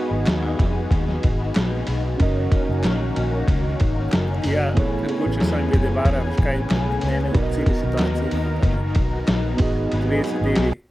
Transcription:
Already playing: G#3 B3 D#4 F#4 G#4 D#5
0.09 G#1 D#4 F#4 B4
0.25 D#2 G#3 D#4 F#4 B4, snare, clap, ride
0.58 F2 G#3 D#4 F#4 B4, kick, ride
0.73 D#4 F#4 B4
0.90 D#2 G#3 D#4 F#4 B4, kick, ride
1.06 D#4 F#4 B4, snare
1.23 G#1, kick, ride
1.38 D#4 F#4 B4
1.54 A#1 G#3 D#4 F#4 B4, snare, clap, ride
1.86 B1 G#3 D#4 F#4 B4, open hi-hat, ride
2.17 F#1 D#3 F#3 A#3 C#4 D#4 F#4 A#4, kick, ride
2.22 D#5
2.51 F#3 C#4 D#4 A#4, kick, ride
2.67 F#1 C#4 D#4 A#4
2.83 A#1 F#3 C#4 D#4 A#4, snare, clap, ride
3.15 A#1 F#3 C#4 D#4 A#4, ride
3.31 C#4 D#4 A#4
3.47 C#2 F#3 C#4 D#4 A#4, kick, ride
3.62 C#4 D#4 A#4
3.80 G#1, kick, ride
3.95 C#4 D#4 A#4
4.12 F#1 F#3 C#4 D#4 A#4, snare, clap, ride
4.44 F#1 F#3 C#4 D#4 A#4, open hi-hat, ride
4.74 A1 C#3 A3 B3 C#4 E4 G#4 A4 B4 G#5, kick, ride
4.79 C#5
5.08 A3 C#4 G#4 B4, ride
5.23 A1 C#4 G#4 B4
5.40 E2 A3 C#4 G#4 B4, snare, clap, ride
5.72 F#2 A3 C#4 G#4 B4, kick, ride
5.89 C#4 G#4 B4
6.05 E2 A3 C#4 G#4 B4, kick, ride
6.21 C#4 G#4 B4
6.37 A1, kick, ride
6.53 C#4 G#4 B4
6.69 B1 A3 C#4 G#4 B4, snare, clap, ride
7.01 C#2 A3 C#4 G#4 B4, open hi-hat, ride
7.32 B1 D#3 B3 D#4 F#4 A#4, kick, ride
7.36 A#4 D5
7.43 D#5
7.66 B3 D#4 F#4 A#4, kick, ride
7.82 B1 D#4 F#4 A#4
7.98 D#2 B3 D#4 F#4 A#4, snare, clap, ride
8.30 D#2 B3 D#4 F#4 A#4, ride
8.46 D#4 F#4 A#4
8.62 F#1 B3 D#4 F#4 A#4, kick, ride
8.78 D#4 F#4 A#4
8.95 B1, kick, ride
9.11 D#4 F#4 A#4
9.27 A#1 B3 D#4 F#4 A#4, snare, clap, ride
9.57 G#1 F#3 G#3 B3 D#4 F#4 G#4, kick, open hi-hat, ride
9.61 F#4 B4 D#5
9.91 G#1 G#3 D#4 F#4 B4, ride
10.23 G#3 D#4 F#4 B4, ride
10.39 G#1 D#4 F#4 B4
10.55 B1 G#3 D#4 F#4 B4, snare, clap, ride

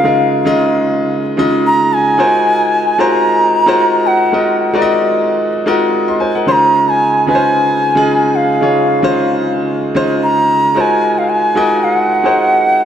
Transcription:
Already playing: C#3 G#3 D#4 F4 A#4 C5 F5
0.03 C#3 G#3 D#4 F4 A#4
0.45 C#3 G#3 D#4 F4 D#5
1.37 C#3 G#3 D#4 F4 D#5
1.67 A#5
1.93 G#5
2.18 G#3 D#4 F4 F#4 A#4 C5
2.98 G#3 D#4 F4 F#4 A#4 C5 A#5
3.66 G#3 D#4 F4 F#4 A#4 C5
4.07 F#5
4.32 G#3 D#4 F4 F#4 A#4 D#5
4.73 G#3 D#4 F4 F#4 A#4 D5
4.82 D#5
5.66 G#3 D#4 F4 F#4 A#4 D#5
6.08 D#5 C6
6.20 C5 G#5
6.35 A#4 F#5
6.46 C#3 G#3 D#4 F4 C5 C6
6.52 A#5
6.89 G#5
7.27 C#3 G#3 D#4 F4 B4 G#5
7.35 C5
7.95 C#3 G#3 D#4 F4 G#4
8.36 F5
8.61 C#3 G#3 D#4 F4 C#5
9.02 C#3 G#3 D#4 F4 C5
9.95 C#3 G#3 D#4 F4 C5
10.23 A#5
10.75 G#3 D#4 F4 F#4 A#4 C5 A#5
10.80 G#5
11.18 F5
11.30 G#5
11.55 G#3 D#4 F4 F#4 A#4 D#5
11.84 F5
11.97 F#5
12.23 G#3 D#4 F#4 G#4 A#4 C5

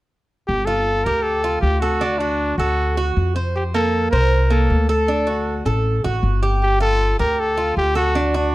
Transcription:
0.47 G1 G4
0.65 F4 A4
1.04 D2 G4 A#4
1.22 A4
1.44 F4
1.61 D2 G4
1.80 F#4 A4
2.01 D4
2.19 D4 F#4
2.58 D2 F#4 A4
2.97 F#4
3.17 F2
3.36 C5
3.56 G4
3.74 A#3 A4
4.11 C2 A#4 C5
4.50 A#3 A4
4.70 D2
4.89 A4
5.08 D4
5.27 F#4
5.65 A1 A4
6.04 A1 F#4
6.23 G1
6.43 G4
6.63 G4
6.80 F4 A4
7.19 D2 G4 A#4
7.40 A4
7.57 F4
7.77 D2 G4
7.95 F#4 A4
8.15 D4
8.34 D4 F#4

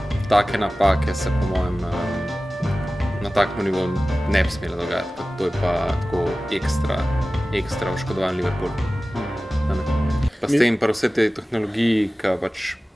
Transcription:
Already playing: D5
0.10 A#1, kick, cross-stick, closed hi-hat
0.34 C3, closed hi-hat
0.47 D3 G3 D4 F4 G4 A#4, closed hi-hat
0.70 muted clean electric guitar stroke, closed hi-hat
0.83 D2 C3 C5, closed hi-hat
1.06 C3, closed hi-hat
1.18 C2 D3 A3 C4 D4 F4 A4 C5, closed hi-hat
1.41 A#1, closed hi-hat
1.55 A1 D3, kick, cross-stick, closed hi-hat
1.79 F4 C5, muted clean electric guitar stroke, closed hi-hat
1.91 F1 C3 A3 C4 D4 F4 A4 C5 D5, open hi-hat
2.14 closed hi-hat
2.28 C3, closed hi-hat
2.50 closed hi-hat
2.63 G1 D3 A#3 D4 F4 G4 A#4 D5, closed hi-hat
2.87 A#2, closed hi-hat
3.00 A#1 C3, kick, cross-stick, closed hi-hat
3.24 closed hi-hat
3.37 D3 A#3 D4 F4 G4 A#4, closed hi-hat
3.60 G4 A#4, muted clean electric guitar stroke, closed hi-hat
3.72 C3 C5, closed hi-hat
3.95 D2 C3, closed hi-hat
4.08 D2 D3 F3 C4 D4 F4 A4 C5, closed hi-hat
4.32 closed hi-hat
4.44 kick, cross-stick, closed hi-hat
4.68 F4 C5, muted clean electric guitar stroke, closed hi-hat
4.80 F3 C4 D4 F4 A4 C5, open hi-hat
5.03 closed hi-hat
5.17 C3 F4, closed hi-hat
5.39 closed hi-hat
5.53 G1 D3 G3 D4 F4 G4 A#4, closed hi-hat
5.76 A#2 A4, closed hi-hat
5.88 A#1, kick, cross-stick, closed hi-hat
6.13 C3, closed hi-hat
6.26 D3 G3 D4 F4 G4 A#4, closed hi-hat
6.48 G4 A#4, muted clean electric guitar stroke, closed hi-hat
6.62 D2 C3 C5, closed hi-hat
6.85 C3, closed hi-hat
6.97 C2 D3 F3 C4 D4 F4 A4 C5, closed hi-hat
7.21 A#1 A4, closed hi-hat
7.34 A1 D3, kick, cross-stick, closed hi-hat
7.57 F4 C5, muted clean electric guitar stroke, closed hi-hat
7.70 F1 C3 F3 C4 D4 F4 A4 C5, open hi-hat
7.93 closed hi-hat
8.06 D3 F4, closed hi-hat
8.28 closed hi-hat
8.41 G1 A#2 G3 D4 F4 G4 A#4, closed hi-hat
8.65 C3 A4, closed hi-hat
8.78 A#1 D3 A#4, kick, cross-stick, closed hi-hat
9.02 closed hi-hat
9.14 A#2 G3 D4 F4 G4 A#4 C5, closed hi-hat
9.37 G4 A#4, muted clean electric guitar stroke, closed hi-hat
9.51 D2 D3, closed hi-hat
9.74 D3, closed hi-hat
9.86 D2 C3 A3 C4 D4 F4 A4 C5, closed hi-hat
10.10 C2, closed hi-hat
10.23 A1, kick, snare

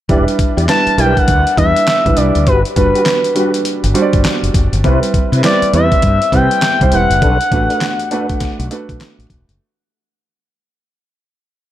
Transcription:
0.09 E1 G3 D4 E4 G4 B4 D5, kick, closed hi-hat
0.28 closed hi-hat
0.39 muted fretless electric bass stroke, kick, closed hi-hat
0.57 E2 E4 G4 D5, closed hi-hat
0.68 G3 D4 E4 B4 A5, snare, clap, closed hi-hat
0.87 muted fretless electric bass stroke, closed hi-hat
0.98 B1 G3 D4 E4 G4 A#4 D5 G5, closed hi-hat
1.05 B4
1.17 F#5, kick, closed hi-hat
1.28 D2, kick, closed hi-hat
1.47 closed hi-hat
1.57 E2 G3 D4 E4 B4 E5, kick, closed hi-hat
1.76 closed hi-hat
1.87 snare, clap, closed hi-hat
2.06 B1 G3 D4 E4 B4, kick, closed hi-hat
2.17 C2 G3 D4 E4 B4 D5, closed hi-hat
2.35 D2, closed hi-hat
2.47 G1 F#4 G4 B4, kick, closed hi-hat
2.65 closed hi-hat
2.76 F#1 G3 D4 F#4 B4, kick, closed hi-hat
2.95 F#4 G4 B4, closed hi-hat
3.06 snare, clap, closed hi-hat
3.24 closed hi-hat
3.35 G3 D4 F#4 G4 B4, closed hi-hat
3.54 closed hi-hat
3.65 closed hi-hat
3.84 G1, closed hi-hat
3.94 G3 D4 F#4 C5, closed hi-hat
4.02 D5
4.13 G1, kick, closed hi-hat
4.25 snare, clap, closed hi-hat
4.43 F#1, closed hi-hat
4.54 F#1, kick, closed hi-hat
4.73 G1, closed hi-hat
4.84 C2 G3 C4 E4 B4, kick, closed hi-hat
5.03 closed hi-hat
5.14 muted fretless electric bass stroke, kick, closed hi-hat
5.32 C3 C4 E4 B4, closed hi-hat
5.43 G3 C4 E4 B4 D5, snare, clap, closed hi-hat
5.62 muted fretless electric bass stroke, closed hi-hat
5.73 E2 G3 C4 E4 B4 E5, closed hi-hat
5.92 kick, closed hi-hat
6.02 G2, kick, closed hi-hat
6.22 closed hi-hat
6.32 C3 G3 C4 E4 B4 G5, kick, closed hi-hat
6.51 closed hi-hat
6.62 snare, clap, closed hi-hat
6.81 C2 G3 C4 E4 C5, kick, closed hi-hat
6.92 E1 G3 C4 E4 B4 F#5, closed hi-hat
7.10 F#1, closed hi-hat
7.21 B1 D4 A4 B4, kick, closed hi-hat
7.41 closed hi-hat
7.52 A1 A3 D4 F#4 B4, kick, closed hi-hat
7.70 D4 A4 B4, closed hi-hat
7.81 snare, clap, closed hi-hat
7.99 closed hi-hat
8.11 A3 D4 F#4 A4 B4, closed hi-hat
8.29 kick, closed hi-hat
8.40 kick, snare, closed hi-hat
8.59 B1, closed hi-hat
8.71 A3 D4 F#4 B4, closed hi-hat
8.89 B1, kick, closed hi-hat
9.01 snare, clap, closed hi-hat
9.19 A1, closed hi-hat
9.30 E1, kick, closed hi-hat
9.49 F#1, closed hi-hat

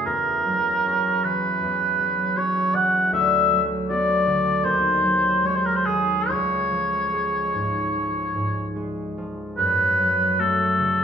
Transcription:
Already playing: C#4 F#4
0.06 E2 A#4
0.46 F#3
0.85 C#4 F#4
1.24 E3 B4
1.63 E2
2.00 F#3
2.36 C#4 F#4 C#5
2.74 E3 F#5
3.13 D2 E5
3.51 F#3
3.89 B3 F#4 D5
4.26 D3
4.64 D#2 C5
5.03 F#3
5.43 G#3 G#4 C#5
5.55 C5
5.65 A#4
5.76 C5
5.86 D#3 G#4
6.29 C#2 C#5
6.72 F3
7.13 G#3 G#4
7.54 G#2
7.96 F3
8.36 G#2
8.76 G#3 G#4
9.18 F3
9.58 F#2 B4
9.98 F#3
10.39 A3 F#4 A4
10.79 C#3

